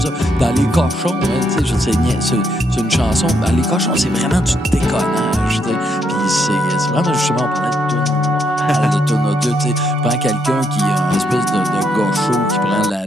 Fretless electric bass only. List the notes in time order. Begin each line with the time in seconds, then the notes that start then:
0.22 E2
0.56 A2
0.73 E2
1.58 B1
1.92 E2
2.60 B1
2.94 E2
3.29 A2
3.46 E2
4.31 B1
5.33 A2